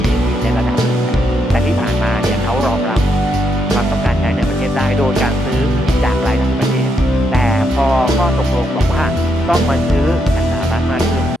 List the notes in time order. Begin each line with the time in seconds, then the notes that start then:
0.03 B1 B2 F#3 A3 B3 F#4 D5 A5 B5, kick, open hi-hat, tambourine
0.07 D4 B4
0.41 B1 F#3 A3 B3, tambourine
0.59 tambourine
0.77 B2 F#3 A3 B3 D4, snare, open hi-hat, tambourine
0.96 tambourine
1.14 B1 F#3 B3 D4 C5, kick
1.50 F#2 B2 F#3 A3 B3 D5, kick, open hi-hat
1.86 B1 B2 A3 B3 D4, tambourine
1.90 F#3
2.06 tambourine
2.23 F#1 B2 F#3 B3 D4, snare, open hi-hat, tambourine
2.59 F#3 A3 B3 D4, tambourine
2.79 tambourine
2.96 G1 G2 D3 G3 B3 D4 G4 F#5, kick, open hi-hat, tambourine
3.32 G1 D3 G3 B3, tambourine
3.52 tambourine
3.69 G1 G2 D3 G3 B3 D4 E5, snare, open hi-hat, tambourine
3.89 tambourine
4.06 E2 D3 G3 D4, kick, tambourine
4.41 G1 G2 D3 G3 B3, kick, open hi-hat
4.46 D5
4.79 G1 G2 D3 G3 B3 D4, tambourine
4.98 tambourine
5.15 G1 G2 D3 G3 B3 D4, snare, open hi-hat, tambourine
5.50 B1 G3 B3 D4, tambourine
5.55 D3
5.70 tambourine
5.88 C2 C3 E3 G3 C4 D4 E4 B4 E5, kick, open hi-hat, tambourine
6.25 C2 E3 G3 C4, tambourine
6.44 tambourine
6.61 C3 G3 C4 E4, snare, open hi-hat, tambourine
6.80 tambourine
6.98 C2 G3 C4 D4 C5, kick, tambourine
7.34 G2 C3 E3 G3 C4 D5, kick, open hi-hat
7.69 C2 C3 G3 C4 E4, tambourine
7.89 tambourine
8.06 C2 C3 G3 C4 D4 E4, snare, open hi-hat, tambourine
8.43 G3 C4 E4, tambourine
8.63 tambourine
8.79 E1 E2 B2 E3 G3 B3 E4 G4, kick, open hi-hat, tambourine
8.83 E5
8.99 tambourine
9.16 E1 B2 E3, tambourine
9.36 tambourine
9.52 E1 E2 B2 E3 G3 B3 E4 D5, snare, open hi-hat, tambourine
9.72 tambourine
9.89 D2 B2 E3 D4, kick, tambourine
10.08 tambourine
10.26 E1 E2 B2 E3 E5, kick, open hi-hat, tambourine
10.61 E1 B2 E3 G3 B3 E4, tambourine
10.98 E1 E2 B2 E3 G3 B3 D4 E4, snare, open hi-hat, tambourine
11.03 G5
11.18 tambourine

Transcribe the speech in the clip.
มีในระดับหนึ่งแหละแต่ที่ผ่านมาเนี่ยเขารองรับความต้องการใช้ในประเทศได้โดยการซื้อจากหลาย ๆ ประเทศแต่พอข้อตกลงบอกว่าต้องมาซื้อจากสหรัฐมากขึ้น